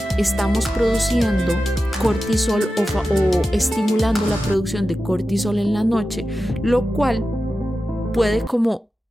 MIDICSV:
0, 0, Header, 1, 7, 480
1, 0, Start_track
1, 0, Key_signature, 0, "minor"
1, 0, Tempo, 555556
1, 91, Time_signature, 4, 2, 24, 8
1, 7320, End_track
2, 0, Start_track
2, 0, Title_t, "Native American-style wooden flute"
2, 0, Program_c, 0, 77
2, 0, Note_on_c, 0, 76, 103
2, 564, Note_off_c, 0, 76, 0
2, 564, Note_on_c, 0, 76, 113
2, 1048, Note_on_c, 0, 72, 106
2, 1061, Note_off_c, 0, 76, 0
2, 1524, Note_on_c, 0, 67, 96
2, 1537, Note_off_c, 0, 72, 0
2, 1764, Note_on_c, 0, 69, 104
2, 1777, Note_off_c, 0, 67, 0
2, 3447, Note_off_c, 0, 69, 0
2, 7320, End_track
3, 0, Start_track
3, 0, Title_t, "Synth texture"
3, 0, Program_c, 1, 99
3, 3932, Note_on_c, 1, 72, 76
3, 7320, Note_off_c, 1, 72, 0
3, 7320, End_track
4, 0, Start_track
4, 0, Title_t, "Ambient pad"
4, 0, Program_c, 2, 92
4, 0, Note_on_c, 2, 72, 87
4, 89, Note_on_c, 2, 64, 68
4, 90, Note_on_c, 2, 55, 75
4, 1976, Note_off_c, 2, 72, 0
4, 1991, Note_off_c, 2, 55, 0
4, 1991, Note_off_c, 2, 64, 0
4, 2012, Note_on_c, 2, 65, 73
4, 2013, Note_on_c, 2, 60, 76
4, 2013, Note_on_c, 2, 74, 88
4, 3912, Note_off_c, 2, 65, 0
4, 3913, Note_off_c, 2, 60, 0
4, 3913, Note_off_c, 2, 74, 0
4, 3932, Note_on_c, 2, 72, 84
4, 3933, Note_on_c, 2, 57, 69
4, 3933, Note_on_c, 2, 67, 65
4, 5833, Note_off_c, 2, 67, 0
4, 5850, Note_on_c, 2, 69, 61
4, 7320, Note_off_c, 2, 57, 0
4, 7320, Note_off_c, 2, 69, 0
4, 7320, Note_off_c, 2, 72, 0
4, 7320, End_track
5, 0, Start_track
5, 0, Title_t, "Nylon-string guitar"
5, 0, Program_c, 3, 24
5, 92, Note_on_c, 3, 55, 77
5, 221, Note_off_c, 3, 55, 0
5, 233, Note_on_c, 3, 55, 64
5, 320, Note_off_c, 3, 55, 0
5, 328, Note_on_c, 3, 64, 95
5, 411, Note_off_c, 3, 64, 0
5, 473, Note_on_c, 3, 67, 66
5, 564, Note_off_c, 3, 67, 0
5, 567, Note_on_c, 3, 64, 99
5, 705, Note_off_c, 3, 64, 0
5, 712, Note_on_c, 3, 55, 72
5, 800, Note_off_c, 3, 55, 0
5, 810, Note_on_c, 3, 64, 92
5, 892, Note_off_c, 3, 64, 0
5, 952, Note_on_c, 3, 64, 72
5, 1040, Note_off_c, 3, 64, 0
5, 1050, Note_on_c, 3, 67, 80
5, 1179, Note_off_c, 3, 67, 0
5, 1192, Note_on_c, 3, 60, 74
5, 1280, Note_off_c, 3, 60, 0
5, 1288, Note_on_c, 3, 72, 104
5, 1419, Note_off_c, 3, 72, 0
5, 1431, Note_on_c, 3, 67, 73
5, 1524, Note_off_c, 3, 67, 0
5, 1529, Note_on_c, 3, 64, 96
5, 1666, Note_off_c, 3, 64, 0
5, 1672, Note_on_c, 3, 55, 79
5, 1760, Note_off_c, 3, 55, 0
5, 1770, Note_on_c, 3, 64, 91
5, 1852, Note_off_c, 3, 64, 0
5, 1913, Note_on_c, 3, 64, 73
5, 2001, Note_off_c, 3, 64, 0
5, 2009, Note_on_c, 3, 57, 86
5, 2139, Note_off_c, 3, 57, 0
5, 2153, Note_on_c, 3, 57, 68
5, 2241, Note_off_c, 3, 57, 0
5, 2250, Note_on_c, 3, 62, 96
5, 2332, Note_off_c, 3, 62, 0
5, 2393, Note_on_c, 3, 65, 72
5, 2485, Note_off_c, 3, 65, 0
5, 2488, Note_on_c, 3, 62, 103
5, 2626, Note_off_c, 3, 62, 0
5, 2633, Note_on_c, 3, 57, 74
5, 2721, Note_off_c, 3, 57, 0
5, 2727, Note_on_c, 3, 62, 100
5, 2811, Note_off_c, 3, 62, 0
5, 2873, Note_on_c, 3, 62, 72
5, 2960, Note_off_c, 3, 62, 0
5, 2970, Note_on_c, 3, 65, 80
5, 3099, Note_off_c, 3, 65, 0
5, 3112, Note_on_c, 3, 60, 74
5, 3200, Note_off_c, 3, 60, 0
5, 3209, Note_on_c, 3, 69, 93
5, 3339, Note_off_c, 3, 69, 0
5, 3351, Note_on_c, 3, 65, 68
5, 3445, Note_off_c, 3, 65, 0
5, 3449, Note_on_c, 3, 62, 100
5, 3586, Note_off_c, 3, 62, 0
5, 3594, Note_on_c, 3, 57, 76
5, 3681, Note_off_c, 3, 57, 0
5, 3688, Note_on_c, 3, 62, 99
5, 3771, Note_off_c, 3, 62, 0
5, 3833, Note_on_c, 3, 62, 76
5, 3921, Note_off_c, 3, 62, 0
5, 3929, Note_on_c, 3, 55, 72
5, 4059, Note_off_c, 3, 55, 0
5, 4074, Note_on_c, 3, 55, 57
5, 4161, Note_off_c, 3, 55, 0
5, 4169, Note_on_c, 3, 60, 80
5, 4252, Note_off_c, 3, 60, 0
5, 4311, Note_on_c, 3, 64, 65
5, 4405, Note_off_c, 3, 64, 0
5, 4410, Note_on_c, 3, 60, 86
5, 4546, Note_off_c, 3, 60, 0
5, 4552, Note_on_c, 3, 55, 61
5, 4640, Note_off_c, 3, 55, 0
5, 4650, Note_on_c, 3, 60, 84
5, 4732, Note_off_c, 3, 60, 0
5, 4792, Note_on_c, 3, 60, 66
5, 4880, Note_off_c, 3, 60, 0
5, 4890, Note_on_c, 3, 64, 70
5, 5020, Note_off_c, 3, 64, 0
5, 5033, Note_on_c, 3, 57, 64
5, 5121, Note_off_c, 3, 57, 0
5, 5128, Note_on_c, 3, 67, 86
5, 5258, Note_off_c, 3, 67, 0
5, 5272, Note_on_c, 3, 64, 60
5, 5365, Note_off_c, 3, 64, 0
5, 5369, Note_on_c, 3, 60, 81
5, 5506, Note_off_c, 3, 60, 0
5, 5513, Note_on_c, 3, 55, 69
5, 5601, Note_off_c, 3, 55, 0
5, 5610, Note_on_c, 3, 60, 84
5, 5692, Note_off_c, 3, 60, 0
5, 5753, Note_on_c, 3, 60, 65
5, 5841, Note_off_c, 3, 60, 0
5, 5849, Note_on_c, 3, 55, 68
5, 5979, Note_off_c, 3, 55, 0
5, 5990, Note_on_c, 3, 55, 57
5, 6079, Note_off_c, 3, 55, 0
5, 6090, Note_on_c, 3, 60, 83
5, 6172, Note_off_c, 3, 60, 0
5, 6232, Note_on_c, 3, 64, 61
5, 6325, Note_off_c, 3, 64, 0
5, 6330, Note_on_c, 3, 60, 85
5, 6467, Note_off_c, 3, 60, 0
5, 6474, Note_on_c, 3, 55, 64
5, 6561, Note_off_c, 3, 55, 0
5, 6569, Note_on_c, 3, 60, 87
5, 6652, Note_off_c, 3, 60, 0
5, 6712, Note_on_c, 3, 60, 62
5, 6800, Note_off_c, 3, 60, 0
5, 6813, Note_on_c, 3, 64, 73
5, 6941, Note_off_c, 3, 64, 0
5, 6954, Note_on_c, 3, 57, 69
5, 7041, Note_off_c, 3, 57, 0
5, 7051, Note_on_c, 3, 67, 83
5, 7180, Note_off_c, 3, 67, 0
5, 7191, Note_on_c, 3, 64, 64
5, 7284, Note_off_c, 3, 64, 0
5, 7289, Note_on_c, 3, 60, 90
5, 7320, Note_off_c, 3, 60, 0
5, 7320, End_track
6, 0, Start_track
6, 0, Title_t, "Analog synth bass"
6, 0, Program_c, 4, 38
6, 90, Note_on_c, 4, 36, 97
6, 571, Note_on_c, 4, 31, 83
6, 584, Note_off_c, 4, 36, 0
6, 956, Note_on_c, 4, 36, 98
6, 969, Note_off_c, 4, 31, 0
6, 1870, Note_off_c, 4, 36, 0
6, 2491, Note_on_c, 4, 38, 86
6, 2829, Note_off_c, 4, 38, 0
6, 2877, Note_on_c, 4, 38, 98
6, 3182, Note_off_c, 4, 38, 0
6, 3597, Note_on_c, 4, 41, 84
6, 3674, Note_off_c, 4, 41, 0
6, 3692, Note_on_c, 4, 33, 87
6, 3894, Note_off_c, 4, 33, 0
6, 3931, Note_on_c, 4, 33, 76
6, 7320, Note_off_c, 4, 33, 0
6, 7320, End_track
7, 0, Start_track
7, 0, Title_t, "Drums"
7, 1, Note_on_c, 9, 82, 30
7, 87, Note_off_c, 9, 82, 0
7, 89, Note_on_c, 9, 46, 60
7, 90, Note_on_c, 9, 36, 99
7, 97, Note_on_c, 9, 82, 44
7, 175, Note_off_c, 9, 46, 0
7, 176, Note_off_c, 9, 36, 0
7, 183, Note_off_c, 9, 82, 0
7, 336, Note_on_c, 9, 82, 72
7, 423, Note_off_c, 9, 82, 0
7, 473, Note_on_c, 9, 46, 42
7, 481, Note_on_c, 9, 82, 31
7, 560, Note_off_c, 9, 46, 0
7, 567, Note_off_c, 9, 82, 0
7, 569, Note_on_c, 9, 39, 74
7, 569, Note_on_c, 9, 46, 54
7, 570, Note_on_c, 9, 36, 95
7, 576, Note_on_c, 9, 82, 41
7, 655, Note_off_c, 9, 39, 0
7, 655, Note_off_c, 9, 46, 0
7, 656, Note_off_c, 9, 36, 0
7, 663, Note_off_c, 9, 82, 0
7, 818, Note_on_c, 9, 82, 72
7, 904, Note_off_c, 9, 82, 0
7, 953, Note_on_c, 9, 46, 45
7, 960, Note_on_c, 9, 82, 31
7, 1039, Note_off_c, 9, 46, 0
7, 1047, Note_off_c, 9, 82, 0
7, 1049, Note_on_c, 9, 46, 55
7, 1050, Note_on_c, 9, 36, 98
7, 1057, Note_on_c, 9, 82, 43
7, 1136, Note_off_c, 9, 36, 0
7, 1136, Note_off_c, 9, 46, 0
7, 1144, Note_off_c, 9, 82, 0
7, 1201, Note_on_c, 9, 82, 30
7, 1288, Note_off_c, 9, 82, 0
7, 1298, Note_on_c, 9, 82, 69
7, 1384, Note_off_c, 9, 82, 0
7, 1434, Note_on_c, 9, 46, 44
7, 1442, Note_on_c, 9, 82, 32
7, 1520, Note_off_c, 9, 46, 0
7, 1528, Note_off_c, 9, 82, 0
7, 1530, Note_on_c, 9, 36, 89
7, 1530, Note_on_c, 9, 46, 58
7, 1538, Note_on_c, 9, 82, 42
7, 1617, Note_off_c, 9, 36, 0
7, 1617, Note_off_c, 9, 46, 0
7, 1624, Note_off_c, 9, 82, 0
7, 1673, Note_on_c, 9, 39, 78
7, 1673, Note_on_c, 9, 46, 34
7, 1760, Note_off_c, 9, 39, 0
7, 1760, Note_off_c, 9, 46, 0
7, 1769, Note_on_c, 9, 64, 85
7, 1777, Note_on_c, 9, 82, 72
7, 1855, Note_off_c, 9, 64, 0
7, 1863, Note_off_c, 9, 82, 0
7, 1913, Note_on_c, 9, 46, 43
7, 1921, Note_on_c, 9, 82, 28
7, 2000, Note_off_c, 9, 46, 0
7, 2008, Note_off_c, 9, 82, 0
7, 2010, Note_on_c, 9, 36, 102
7, 2010, Note_on_c, 9, 46, 56
7, 2018, Note_on_c, 9, 82, 42
7, 2096, Note_off_c, 9, 46, 0
7, 2097, Note_off_c, 9, 36, 0
7, 2104, Note_off_c, 9, 82, 0
7, 2154, Note_on_c, 9, 46, 31
7, 2162, Note_on_c, 9, 82, 27
7, 2241, Note_off_c, 9, 46, 0
7, 2248, Note_off_c, 9, 82, 0
7, 2257, Note_on_c, 9, 82, 74
7, 2344, Note_off_c, 9, 82, 0
7, 2393, Note_on_c, 9, 46, 44
7, 2401, Note_on_c, 9, 82, 31
7, 2480, Note_off_c, 9, 46, 0
7, 2487, Note_off_c, 9, 82, 0
7, 2490, Note_on_c, 9, 39, 74
7, 2490, Note_on_c, 9, 46, 56
7, 2491, Note_on_c, 9, 36, 87
7, 2498, Note_on_c, 9, 82, 44
7, 2576, Note_off_c, 9, 39, 0
7, 2576, Note_off_c, 9, 46, 0
7, 2577, Note_off_c, 9, 36, 0
7, 2584, Note_off_c, 9, 82, 0
7, 2633, Note_on_c, 9, 46, 32
7, 2640, Note_on_c, 9, 82, 28
7, 2719, Note_off_c, 9, 46, 0
7, 2727, Note_off_c, 9, 82, 0
7, 2738, Note_on_c, 9, 82, 69
7, 2824, Note_off_c, 9, 82, 0
7, 2874, Note_on_c, 9, 46, 47
7, 2881, Note_on_c, 9, 82, 34
7, 2960, Note_off_c, 9, 46, 0
7, 2968, Note_off_c, 9, 82, 0
7, 2970, Note_on_c, 9, 46, 61
7, 2971, Note_on_c, 9, 36, 100
7, 2978, Note_on_c, 9, 82, 44
7, 3057, Note_off_c, 9, 36, 0
7, 3057, Note_off_c, 9, 46, 0
7, 3064, Note_off_c, 9, 82, 0
7, 3114, Note_on_c, 9, 46, 33
7, 3122, Note_on_c, 9, 82, 30
7, 3201, Note_off_c, 9, 46, 0
7, 3208, Note_off_c, 9, 82, 0
7, 3217, Note_on_c, 9, 82, 72
7, 3303, Note_off_c, 9, 82, 0
7, 3354, Note_on_c, 9, 46, 45
7, 3362, Note_on_c, 9, 82, 30
7, 3441, Note_off_c, 9, 46, 0
7, 3448, Note_off_c, 9, 82, 0
7, 3451, Note_on_c, 9, 36, 95
7, 3451, Note_on_c, 9, 46, 59
7, 3451, Note_on_c, 9, 48, 60
7, 3458, Note_on_c, 9, 82, 45
7, 3537, Note_off_c, 9, 36, 0
7, 3537, Note_off_c, 9, 46, 0
7, 3537, Note_off_c, 9, 48, 0
7, 3545, Note_off_c, 9, 82, 0
7, 3595, Note_on_c, 9, 39, 79
7, 3595, Note_on_c, 9, 46, 32
7, 3595, Note_on_c, 9, 48, 63
7, 3602, Note_on_c, 9, 82, 28
7, 3681, Note_off_c, 9, 39, 0
7, 3681, Note_off_c, 9, 46, 0
7, 3681, Note_off_c, 9, 48, 0
7, 3689, Note_off_c, 9, 82, 0
7, 3691, Note_on_c, 9, 47, 86
7, 3691, Note_on_c, 9, 64, 78
7, 3699, Note_on_c, 9, 82, 75
7, 3777, Note_off_c, 9, 47, 0
7, 3777, Note_off_c, 9, 64, 0
7, 3785, Note_off_c, 9, 82, 0
7, 3834, Note_on_c, 9, 45, 81
7, 3834, Note_on_c, 9, 46, 46
7, 3842, Note_on_c, 9, 82, 31
7, 3920, Note_off_c, 9, 45, 0
7, 3920, Note_off_c, 9, 46, 0
7, 3928, Note_off_c, 9, 82, 0
7, 5610, Note_on_c, 9, 64, 72
7, 5696, Note_off_c, 9, 64, 0
7, 7320, End_track
0, 0, End_of_file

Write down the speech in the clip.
estamos produciendo cortisol o estimulando la producción de cortisol en la noche, lo cual puede como